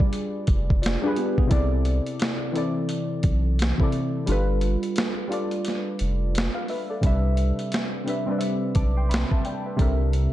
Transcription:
0.00 1.02 G3 medium
0.00 1.03 D4 medium
0.00 1.05 F4 medium
0.00 1.06 G#4 medium
0.00 1.07 B4 loud
0.00 0.85 D5 medium
0.00 kick loud
0.13 closed hi-hat medium
0.47 0.97 F1 loud
0.47 kick loud
0.47 closed hi-hat medium
0.70 kick loud
0.82 1.03 F4 medium
0.82 1.03 D5 medium
0.82 snare loud
0.82 closed hi-hat medium
1.02 1.45 G3 medium
1.02 1.46 D4 medium
1.02 1.17 D4 medium
1.02 1.47 F4 medium
1.02 1.16 B4 medium
1.06 1.47 G#4 medium
1.06 1.48 B4 loud
1.16 1.38 B3 medium
1.16 1.37 G4 medium
1.16 closed hi-hat medium
1.38 1.72 B3 medium
1.38 1.71 G#4 medium
1.38 kick medium
1.47 2.42 C3 medium
1.47 2.43 C4 medium
1.47 2.43 E4 medium
1.47 closed hi-hat loud
1.51 2.01 C2 loud
1.51 2.44 A4 medium
1.51 2.45 D5 loud
1.51 kick loud
1.85 closed hi-hat medium
2.07 closed hi-hat soft
2.20 snare medium
2.20 closed hi-hat medium
2.52 3.58 E3 medium
2.52 3.59 C4 medium
2.52 3.59 E4 medium
2.52 3.60 A4 medium
2.52 closed hi-hat medium
2.58 3.61 D5 medium
2.89 closed hi-hat medium
3.23 3.73 B1 loud
3.23 kick loud
3.23 closed hi-hat medium
3.59 snare loud
3.59 closed hi-hat medium
3.78 4.21 C3 medium
3.78 4.22 C4 medium
3.78 4.22 E4 medium
3.78 4.23 A4 medium
3.78 kick medium
3.83 4.24 D5 medium
3.92 closed hi-hat medium
4.26 4.77 G1 loud
4.26 5.20 G3 medium
4.26 5.20 D4 medium
4.26 5.21 F4 medium
4.26 closed hi-hat loud
4.30 5.22 A4 medium
4.30 5.22 B4 loud
4.61 closed hi-hat medium
4.83 closed hi-hat soft
4.96 snare loud
4.96 closed hi-hat medium
5.28 6.34 G3 medium
5.28 6.34 D4 medium
5.28 6.35 F4 medium
5.28 6.00 A4 medium
5.32 6.01 D5 medium
5.32 closed hi-hat medium
5.51 closed hi-hat soft
5.65 snare soft
5.65 closed hi-hat medium
5.99 6.50 F1 medium
5.99 closed hi-hat medium
6.35 snare loud
6.35 closed hi-hat medium
6.55 6.68 B4 soft
6.55 6.67 F5 medium
6.68 6.90 B4 medium
6.68 6.90 E5 medium
6.68 open hi-hat soft
6.90 7.23 A4 medium
6.90 7.23 D5 medium
7.01 7.53 C2 loud
7.01 7.95 C3 medium
7.01 7.96 G3 medium
7.01 7.96 D4 medium
7.01 7.97 B4 medium
7.01 kick loud
7.01 closed hi-hat loud
7.06 7.98 E5 loud
7.37 closed hi-hat medium
7.59 closed hi-hat soft
7.72 snare medium
7.72 closed hi-hat medium
8.04 8.24 C3 medium
8.04 8.25 G3 medium
8.04 8.25 D4 medium
8.04 closed hi-hat medium
8.08 8.26 B4 medium
8.08 8.27 E5 medium
8.26 9.43 G3 medium
8.26 9.42 C4 medium
8.26 9.44 D4 medium
8.31 8.77 B4 medium
8.31 8.35 D5 medium
8.39 8.81 E5 medium
8.39 closed hi-hat medium
8.75 9.25 B1 medium
8.75 8.96 A5 soft
8.75 8.96 D6 medium
8.75 kick loud
8.75 closed hi-hat medium
8.97 9.10 G5 medium
8.97 9.09 C6 medium
9.09 9.31 E5 medium
9.09 9.30 B5 medium
9.09 closed hi-hat medium
9.14 snare loud
9.31 9.44 E5 medium
9.31 9.44 A5 medium
9.31 kick medium
9.45 9.66 D5 medium
9.45 9.66 G5 medium
9.45 closed hi-hat medium
9.66 9.99 B4 medium
9.66 9.81 E5 medium
9.77 10.28 C2 loud
9.77 10.33 C3 loud
9.77 10.33 G3 medium
9.77 10.33 D4 medium
9.77 10.33 A4 medium
9.77 kick loud
9.77 closed hi-hat loud
9.81 10.33 A#4 medium
9.81 10.33 E5 medium
10.13 closed hi-hat medium

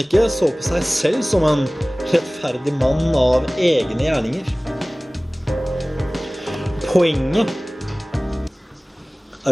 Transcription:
0.00 closed hi-hat medium
0.13 0.61 F2 medium
0.13 0.61 G#3 medium
0.13 0.61 C4 medium
0.13 0.62 D#4 medium
0.13 0.62 G4 medium
0.13 0.44 C5 loud
0.13 kick loud
0.13 closed hi-hat medium
0.33 closed hi-hat medium
0.47 0.96 A#4 medium
0.47 closed hi-hat medium
0.64 1.10 F2 medium
0.64 1.10 G#3 medium
0.64 1.10 C4 medium
0.64 1.10 D#4 medium
0.64 1.10 G4 loud
0.64 kick loud
0.64 closed hi-hat medium
0.81 snare loud
0.81 closed hi-hat medium
1.01 closed hi-hat medium
1.13 1.91 F2 medium
1.13 1.91 G#3 medium
1.13 1.91 C4 medium
1.13 1.92 D#4 medium
1.13 1.92 G4 medium
1.13 closed hi-hat medium
1.33 kick medium
1.33 closed hi-hat soft
1.47 1.63 C5 medium
1.47 closed hi-hat loud
1.66 1.79 A#4 medium
1.66 snare soft
1.66 closed hi-hat medium
1.81 2.11 C5 medium
1.81 kick loud
1.81 closed hi-hat medium
1.98 2.74 F2 medium
1.98 2.74 G#3 medium
1.98 2.75 C4 medium
1.98 2.75 D#4 medium
1.98 2.75 G4 loud
1.98 closed hi-hat medium
2.15 snare loud
2.15 closed hi-hat medium
2.34 closed hi-hat medium
2.48 closed hi-hat medium
2.67 closed hi-hat medium
2.79 3.40 C2 loud
2.79 3.27 C3 medium
2.79 3.27 A#3 medium
2.79 3.28 C4 medium
2.79 3.28 D#4 medium
2.79 3.28 G4 loud
2.79 3.62 D#5 loud
2.79 kick loud
2.79 closed hi-hat loud
3.00 closed hi-hat medium
3.14 closed hi-hat medium
3.31 3.77 C3 medium
3.31 3.77 A#3 medium
3.31 3.77 C4 medium
3.31 3.77 D#4 medium
3.31 3.77 G4 medium
3.31 closed hi-hat medium
3.48 snare loud
3.48 closed hi-hat medium
3.68 closed hi-hat medium
3.80 4.11 A#1 medium
3.80 4.58 C3 medium
3.80 4.58 A#3 medium
3.80 4.58 D4 medium
3.80 4.58 D#4 medium
3.80 4.59 G4 medium
3.80 closed hi-hat medium
3.99 kick medium
3.99 closed hi-hat soft
4.14 closed hi-hat loud
4.33 closed hi-hat medium
4.48 4.77 A#1 medium
4.48 kick loud
4.48 closed hi-hat medium
4.65 5.10 C3 medium
4.65 5.10 A#3 medium
4.65 5.10 D4 medium
4.65 5.11 D#4 medium
4.65 5.11 G4 loud
4.65 closed hi-hat medium
4.81 snare loud
4.81 closed hi-hat medium
5.01 closed hi-hat medium
5.14 5.44 E1 loud
5.14 closed hi-hat medium
5.33 closed hi-hat medium
5.47 6.07 F1 loud
5.47 5.94 F2 loud
5.47 5.95 G#3 medium
5.47 5.95 C4 medium
5.47 5.95 D#4 medium
5.47 5.95 G4 medium
5.47 5.77 C5 loud
5.47 kick loud
5.47 closed hi-hat medium
5.66 closed hi-hat medium
5.80 6.29 A#4 medium
5.80 closed hi-hat medium
5.97 6.43 F2 medium
5.97 6.43 G#3 medium
5.97 6.43 C4 medium
5.97 6.44 D#4 medium
5.97 6.44 G4 loud
5.97 kick loud
5.97 closed hi-hat medium
6.15 snare loud
6.15 closed hi-hat medium
6.34 closed hi-hat medium
6.46 6.77 G1 medium
6.46 7.24 F2 medium
6.46 7.25 G#3 medium
6.46 7.25 C4 medium
6.46 7.25 D#4 medium
6.46 7.25 G4 medium
6.46 closed hi-hat medium
6.66 kick medium
6.66 closed hi-hat soft
6.81 6.97 C5 medium
6.81 closed hi-hat loud
6.99 7.12 A#4 medium
6.99 closed hi-hat medium
7.14 7.44 C5 medium
7.14 kick loud
7.14 closed hi-hat medium
7.32 8.08 F2 medium
7.32 8.08 G#3 medium
7.32 8.08 C4 medium
7.32 8.08 D#4 medium
7.32 8.08 G4 loud
7.32 closed hi-hat medium
7.48 snare loud
7.48 closed hi-hat medium
7.67 closed hi-hat medium
7.81 7.97 G#1 medium
7.81 closed hi-hat medium
8.00 closed hi-hat medium
8.12 8.48 C2 loud
8.12 8.48 C3 loud
8.12 8.48 A#3 medium
8.12 8.48 D4 medium
8.12 8.48 D#4 medium
8.12 8.48 G4 loud
8.12 kick loud
8.12 closed hi-hat loud
8.33 closed hi-hat medium

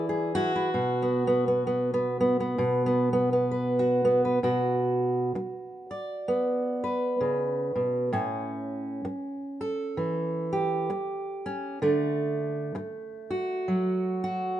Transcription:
0.00 0.72 E3 medium
0.00 0.35 E4 soft
0.00 0.35 D5 soft
0.09 0.69 G#4 soft
0.35 0.54 E4 medium
0.35 3.78 F#4 loud
0.56 0.69 E4 soft
0.74 2.57 B2 medium
1.02 1.26 B3 soft
1.27 1.46 B3 medium
1.48 1.66 B3 soft
1.67 1.92 B3 soft
1.94 2.19 B3 soft
2.20 2.39 B3 medium
2.40 2.85 B3 soft
2.58 4.42 B2 medium
2.86 3.12 B3 soft
3.13 3.31 B3 medium
3.33 4.04 B3 soft
3.51 4.24 B4 soft
3.79 4.39 F#4 soft
4.05 4.38 B3 medium
4.25 4.38 B4 soft
4.43 5.35 B2 medium
4.43 8.09 F#4 medium
5.35 muted steel-string acoustic guitar stroke medium
5.91 8.09 D5 soft
6.28 8.08 B3 medium
6.84 8.09 B4 medium
7.21 7.75 C#3 medium
7.76 8.13 B2 medium
8.13 9.04 A2 medium
8.13 11.45 C#4 medium
9.05 muted steel-string acoustic guitar stroke medium
9.61 11.79 A4 medium
9.97 10.89 E3 medium
10.53 11.78 G4 medium
10.90 muted steel-string acoustic guitar stroke medium
11.46 11.79 C#4 medium
11.82 12.74 D3 medium
11.82 14.60 A3 medium
12.75 muted steel-string acoustic guitar stroke medium
13.30 14.22 F#4 medium
13.68 14.60 F#3 medium
14.24 14.60 F#4 medium

